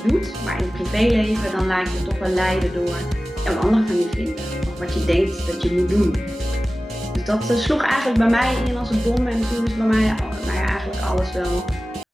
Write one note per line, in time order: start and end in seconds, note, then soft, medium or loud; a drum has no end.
0.00 0.31 A#3 loud
0.00 0.31 C#4 medium
0.00 2.07 C#4 medium
0.00 0.32 F4 medium
0.00 0.32 G#4 medium
0.00 4.09 G#4 medium
0.00 0.32 C5 loud
0.00 2.07 C6 medium
0.09 0.27 A#1 loud
0.09 0.29 C#4 loud
0.09 0.29 G#4 loud
0.09 0.29 A#4 medium
0.09 0.29 C5 loud
0.09 kick loud
0.09 closed hi-hat medium
0.09 maracas soft
0.23 closed hi-hat medium
0.23 high conga loud
0.33 0.79 A#1 loud
0.33 0.44 A#3 loud
0.33 0.44 C#4 medium
0.33 0.45 F4 medium
0.33 0.45 G#4 medium
0.33 0.45 C5 loud
0.33 open hi-hat loud
0.33 maracas medium
0.47 0.82 A#3 loud
0.47 0.82 C#4 medium
0.47 0.67 C#4 medium
0.47 0.82 F4 medium
0.47 0.67 G#4 medium
0.47 0.82 G#4 medium
0.47 0.67 A#4 medium
0.47 0.67 C5 loud
0.47 0.82 C5 loud
0.47 closed hi-hat medium
0.47 maracas soft
0.59 kick loud
0.59 snare loud
0.59 closed hi-hat medium
0.59 high conga medium
0.59 maracas soft
0.73 low conga medium
0.84 1.29 A#1 medium
0.84 1.32 A#3 medium
0.84 1.33 C#4 medium
0.84 1.33 F4 medium
0.84 1.33 G#4 medium
0.84 1.33 C5 medium
0.84 muted clean electric guitar stroke soft
0.84 snare soft
0.84 open hi-hat loud
0.84 maracas medium
0.98 closed hi-hat medium
0.98 high conga medium
0.98 maracas medium
1.09 1.23 C#4 loud
1.09 1.24 G#4 medium
1.09 1.24 A#4 medium
1.09 1.24 C5 medium
1.09 kick loud
1.09 closed hi-hat medium
1.09 maracas soft
1.24 open hi-hat medium
1.34 1.44 A#1 medium
1.34 2.09 A#3 loud
1.34 2.09 C#4 medium
1.34 2.10 F4 medium
1.34 2.10 G#4 medium
1.34 2.10 C5 loud
1.34 muted clean electric guitar stroke soft
1.34 open hi-hat loud
1.34 maracas medium
1.48 closed hi-hat medium
1.48 high conga medium
1.48 maracas medium
1.59 1.86 C#4 loud
1.59 1.85 F4 medium
1.59 1.86 G#4 medium
1.59 1.86 A#4 medium
1.59 1.86 C5 medium
1.59 kick loud
1.59 snare loud
1.59 closed hi-hat medium
1.59 maracas soft
1.85 2.03 A#1 loud
1.85 2.12 F4 medium
1.85 open hi-hat loud
1.85 high conga medium
1.85 maracas medium
1.99 closed hi-hat medium
1.99 low conga medium
1.99 maracas medium
2.10 2.28 C2 loud
2.10 2.30 D#4 loud
2.10 2.31 F#4 loud
2.10 2.30 G#4 medium
2.10 2.63 C5 loud
2.10 2.31 C5 loud
2.10 4.11 F#5 medium
2.10 4.11 C6 medium
2.10 kick loud
2.10 closed hi-hat medium
2.10 maracas soft
2.25 open hi-hat medium
2.25 high conga medium
2.35 2.80 C2 loud
2.35 2.46 A#3 loud
2.35 2.46 D#4 medium
2.35 2.46 F#4 medium
2.35 2.46 G#4 medium
2.35 2.46 C5 loud
2.35 open hi-hat loud
2.35 maracas medium
2.49 2.83 A#3 loud
2.49 2.83 D#4 medium
2.49 2.68 D#4 medium
2.49 2.84 F#4 medium
2.49 2.68 F#4 medium
2.49 2.84 G#4 medium
2.49 2.68 G#4 medium
2.49 2.68 C5 loud
2.49 2.84 C5 loud
2.49 closed hi-hat medium
2.49 maracas medium
2.61 2.69 G#4 loud
2.61 kick loud
2.61 snare loud
2.61 closed hi-hat medium
2.61 high conga medium
2.61 maracas soft
2.69 2.76 F#4 medium
2.77 3.13 G#4 loud
2.86 3.31 C2 medium
2.86 3.34 A#3 medium
2.86 3.34 D#4 medium
2.86 3.34 F#4 medium
2.86 3.34 G#4 medium
2.86 3.35 C5 medium
2.86 muted clean electric guitar stroke soft
2.86 open hi-hat loud
2.86 maracas medium
3.00 closed hi-hat medium
3.00 high conga medium
3.00 maracas medium
3.11 3.25 D#4 medium
3.11 3.25 F#4 medium
3.11 3.25 G#4 medium
3.11 3.59 A#4 loud
3.11 3.25 C5 medium
3.11 kick loud
3.11 closed hi-hat medium
3.11 maracas soft
3.25 closed hi-hat medium
3.36 3.50 G#1 medium
3.36 4.11 A#3 loud
3.36 4.11 D#4 medium
3.36 4.11 F#4 loud
3.36 4.11 G#4 loud
3.36 4.12 C5 loud
3.36 muted clean electric guitar stroke soft
3.36 open hi-hat loud
3.36 maracas medium
3.50 3.60 F2 soft
3.50 closed hi-hat medium
3.50 high conga medium
3.50 maracas medium
3.62 3.72 F2 medium
3.62 3.87 D#4 medium
3.62 3.87 F#4 medium
3.62 3.87 G#4 medium
3.62 4.14 G#4 medium
3.62 3.87 C5 medium
3.62 kick loud
3.62 snare loud
3.62 closed hi-hat medium
3.62 maracas soft
3.87 open hi-hat medium
3.87 high conga medium
3.87 maracas medium
4.00 closed hi-hat medium
4.00 maracas medium
4.12 4.30 C#2 loud
4.12 4.32 C#4 loud
4.12 4.32 D#4 loud
4.12 4.32 F4 loud
4.12 6.12 C5 medium
4.12 4.32 C5 loud
4.12 5.85 C5 loud
4.12 6.12 F5 medium
4.12 6.12 D#6 medium
4.12 kick loud
4.12 closed hi-hat medium
4.12 maracas soft
4.26 closed hi-hat medium
4.26 high conga medium
4.37 4.82 C#2 loud
4.37 4.48 C#4 loud
4.37 4.48 D#4 medium
4.37 4.48 F4 medium
4.37 4.48 G#4 medium
4.37 4.48 C5 loud
4.37 open hi-hat loud
4.37 maracas loud
4.51 4.85 C#4 loud
4.51 4.70 C#4 medium
4.51 4.85 D#4 medium
4.51 4.70 D#4 medium
4.51 4.85 F4 medium
4.51 4.70 F4 medium
4.51 4.85 G#4 medium
4.51 4.70 C5 loud
4.51 4.86 C5 loud
4.51 closed hi-hat medium
4.51 maracas medium
4.63 kick loud
4.63 snare loud
4.63 closed hi-hat medium
4.63 high conga medium
4.63 maracas soft
4.76 closed hi-hat medium
4.76 low conga medium
4.87 5.32 C#2 medium
4.87 5.35 C#4 medium
4.87 5.36 D#4 medium
4.87 5.36 F4 medium
4.87 5.36 G#4 medium
4.87 5.36 C5 medium
4.87 muted clean electric guitar stroke soft
4.87 snare soft
4.87 open hi-hat loud
4.87 maracas loud
5.02 closed hi-hat medium
5.02 high conga medium
5.02 maracas medium
5.13 5.27 C#4 medium
5.13 5.27 D#4 medium
5.13 5.27 F4 medium
5.13 5.27 C5 medium
5.13 kick loud
5.13 closed hi-hat medium
5.13 maracas soft
5.26 open hi-hat medium
5.38 5.48 C#2 medium
5.38 muted clean electric guitar stroke soft
5.38 open hi-hat loud
5.38 maracas medium
5.52 5.74 C#4 medium
5.52 5.74 D#4 medium
5.52 5.74 F4 medium
5.52 5.74 G#4 medium
5.52 5.74 C5 loud
5.52 closed hi-hat medium
5.52 high conga medium
5.52 maracas soft
5.63 5.89 C#4 medium
5.63 5.89 D#4 medium
5.63 5.89 F4 medium
5.63 5.89 C5 medium
5.63 kick loud
5.63 snare loud
5.63 closed hi-hat medium
5.63 maracas soft
5.77 6.08 C#2 medium
5.77 5.86 C#4 medium
5.77 5.86 D#4 medium
5.77 5.86 F4 medium
5.77 5.87 G#4 medium
5.77 5.87 C5 medium
5.77 closed hi-hat medium
5.88 6.36 A#3 medium
5.88 6.37 C#4 medium
5.88 6.37 F4 medium
5.88 6.37 G#4 medium
5.88 6.37 A#4 medium
5.88 open hi-hat medium
5.88 high conga medium
5.88 maracas loud
6.02 closed hi-hat medium
6.02 low conga medium
6.02 maracas medium
6.13 6.32 A#1 loud
6.13 6.33 C#4 loud
6.13 10.13 C#4 medium
6.13 12.03 G#4 medium
6.13 6.33 G#4 medium
6.13 6.33 A#4 medium
6.13 6.34 C5 loud
6.13 6.61 C#5 loud
6.13 12.03 C6 medium
6.13 kick loud
6.13 closed hi-hat medium
6.13 maracas soft
6.27 open hi-hat medium
6.27 high conga medium
6.39 6.84 A#1 loud
6.39 6.50 A#3 medium
6.39 6.50 C#4 medium
6.39 6.50 F4 medium
6.39 6.50 G#4 medium
6.39 6.50 C5 loud
6.39 open hi-hat loud
6.39 maracas loud
6.52 6.87 A#3 loud
6.52 6.87 C#4 medium
6.52 6.71 C#4 medium
6.52 6.87 F4 medium
6.52 6.71 G#4 medium
6.52 6.87 G#4 medium
6.52 6.72 A#4 medium
6.52 6.71 C5 loud
6.52 6.87 C5 loud
6.52 closed hi-hat medium
6.52 maracas medium
6.64 7.17 D#5 loud
6.64 kick loud
6.64 snare loud
6.64 closed hi-hat medium
6.64 high conga medium
6.64 maracas soft
6.90 7.34 A#1 medium
6.90 7.37 A#3 medium
6.90 7.38 C#4 medium
6.90 7.38 F4 medium
6.90 7.38 G#4 medium
6.90 7.38 C5 medium
6.90 muted clean electric guitar stroke soft
6.90 open hi-hat loud
6.90 maracas medium
7.03 closed hi-hat medium
7.03 high conga medium
7.03 maracas medium
7.15 7.29 C#4 medium
7.15 7.29 G#4 medium
7.15 7.29 A#4 medium
7.15 7.29 C5 medium
7.15 7.87 F5 loud
7.15 kick loud
7.15 closed hi-hat medium
7.15 maracas soft
7.30 closed hi-hat medium
7.39 7.53 A#2 medium
7.39 8.38 A#3 loud
7.39 8.38 C#4 medium
7.39 8.38 F4 medium
7.39 8.39 G#4 medium
7.39 8.39 C5 loud
7.39 muted clean electric guitar stroke soft
7.39 open hi-hat loud
7.39 maracas medium
7.54 7.63 D#2 soft
7.54 closed hi-hat medium
7.54 high conga medium
7.54 maracas medium
7.65 7.75 D#2 medium
7.65 7.91 C#4 medium
7.65 7.91 G#4 medium
7.65 7.91 A#4 medium
7.65 7.91 C5 medium
7.65 kick loud
7.65 snare loud
7.65 closed hi-hat medium
7.65 maracas soft
7.91 8.17 D#5 loud
7.91 open hi-hat loud
7.91 high conga medium
7.91 maracas loud
8.05 closed hi-hat medium
8.05 maracas soft
8.15 8.33 A#1 loud
8.15 8.35 C#4 loud
8.15 8.35 G#4 loud
8.15 8.35 A#4 medium
8.15 8.35 C5 loud
8.15 8.94 C#5 loud
8.15 kick loud
8.15 closed hi-hat medium
8.15 maracas soft
8.30 closed hi-hat medium
8.30 high conga loud
8.40 8.85 A#1 loud
8.40 8.51 A#3 loud
8.40 8.51 C#4 medium
8.40 8.51 F4 medium
8.40 8.52 G#4 medium
8.40 8.52 C5 loud
8.40 open hi-hat loud
8.40 maracas medium
8.54 8.88 A#3 loud
8.54 8.89 C#4 medium
8.54 8.73 C#4 medium
8.54 8.89 F4 medium
8.54 8.89 G#4 medium
8.54 8.73 G#4 medium
8.54 8.73 A#4 medium
8.54 8.73 C5 loud
8.54 8.89 C#5 loud
8.54 closed hi-hat medium
8.54 maracas medium
8.66 kick loud
8.66 snare loud
8.66 closed hi-hat medium
8.66 high conga medium
8.66 maracas soft
8.81 low conga medium
8.91 9.36 A#1 medium
8.91 9.39 A#3 medium
8.91 9.39 C#4 medium
8.91 9.39 F4 medium
8.91 9.39 G#4 medium
8.91 9.39 C5 medium
8.91 muted clean electric guitar stroke soft
8.91 snare soft
8.91 open hi-hat loud
8.91 maracas medium
9.05 closed hi-hat medium
9.05 high conga medium
9.05 maracas medium
9.16 9.30 C#4 loud
9.16 9.30 G#4 medium
9.16 9.30 A#4 medium
9.16 9.30 C5 medium
9.16 kick loud
9.16 closed hi-hat medium
9.16 maracas soft
9.31 open hi-hat medium
9.41 9.51 A#1 medium
9.41 10.16 A#3 loud
9.41 10.16 C#4 medium
9.41 10.16 F4 medium
9.41 10.17 G#4 medium
9.41 10.17 C5 loud
9.41 muted clean electric guitar stroke soft
9.41 open hi-hat loud
9.41 maracas medium
9.56 closed hi-hat medium
9.56 high conga medium
9.56 maracas soft
9.67 9.92 C#4 medium
9.67 9.92 G#4 medium
9.67 9.93 A#4 medium
9.67 9.92 D#5 medium
9.67 kick loud
9.67 snare loud
9.67 closed hi-hat medium
9.67 maracas soft
9.92 10.10 A#1 loud
9.92 open hi-hat loud
9.92 high conga medium
9.92 maracas medium
10.07 closed hi-hat medium
10.07 low conga medium
10.07 maracas medium
10.17 10.36 C2 loud
10.17 10.37 D#4 loud
10.17 10.37 F#4 loud
10.17 12.03 F#4 medium
10.17 10.37 G#4 loud
10.17 10.37 C5 loud
10.17 10.70 D#5 loud
10.17 kick loud
10.17 closed hi-hat medium
10.17 maracas soft
10.32 open hi-hat medium
10.32 high conga loud
10.42 10.87 C2 loud
10.42 10.53 A#3 loud
10.42 10.53 D#4 medium
10.42 10.53 F#4 medium
10.42 10.53 G#4 medium
10.42 10.53 C5 loud
10.42 open hi-hat loud
10.42 maracas medium
10.56 10.90 A#3 medium
10.56 10.90 D#4 medium
10.56 10.75 D#4 medium
10.56 10.90 F#4 medium
10.56 10.75 F#4 medium
10.56 10.91 G#4 medium
10.56 10.75 G#4 medium
10.56 10.75 C5 loud
10.56 10.91 C5 loud
10.56 closed hi-hat medium
10.56 maracas soft
10.67 10.76 F5 loud
10.67 kick loud
10.67 snare loud
10.67 closed hi-hat medium
10.67 high conga medium
10.67 maracas soft
10.75 10.83 D#5 medium
10.83 11.20 F5 loud
10.93 11.37 C2 medium
10.93 11.41 A#3 medium
10.93 11.41 D#4 medium
10.93 11.41 F#4 medium
10.93 11.41 G#4 medium
10.93 11.41 C5 medium
10.93 muted clean electric guitar stroke soft
10.93 open hi-hat loud
10.93 maracas loud
11.07 closed hi-hat medium
11.07 high conga medium
11.07 maracas medium
11.18 11.32 D#4 medium
11.18 11.32 F#4 medium
11.18 11.32 G#4 medium
11.18 11.32 C5 loud
11.18 11.96 F#5 loud
11.18 kick loud
11.18 closed hi-hat medium
11.18 maracas soft
11.32 closed hi-hat medium
11.43 11.57 G#1 medium
11.43 12.03 A#3 loud
11.43 12.03 D#4 medium
11.43 12.03 F#4 medium
11.43 12.03 G#4 medium
11.43 12.03 C5 loud
11.43 muted clean electric guitar stroke soft
11.43 open hi-hat loud
11.43 maracas medium
11.57 11.67 F2 soft
11.57 closed hi-hat medium
11.57 high conga medium
11.57 maracas soft
11.68 11.78 F2 medium
11.68 11.94 D#4 medium
11.68 11.94 F#4 medium
11.68 11.94 G#4 medium
11.68 11.94 C5 medium
11.68 kick loud
11.68 snare loud
11.68 closed hi-hat medium
11.68 maracas soft
11.94 12.03 F5 loud
11.94 open hi-hat loud
11.94 high conga loud
11.94 maracas medium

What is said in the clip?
doet. Maar in het privéleven, dan laat je je toch wel leiden door ja, wat anderen van je vinden. Of wat je denkt dat je moet doen. Dus dat uh, sloeg eigenlijk bij mij in als een bom. En toen is bij mij nou ja, eigenlijk alles wel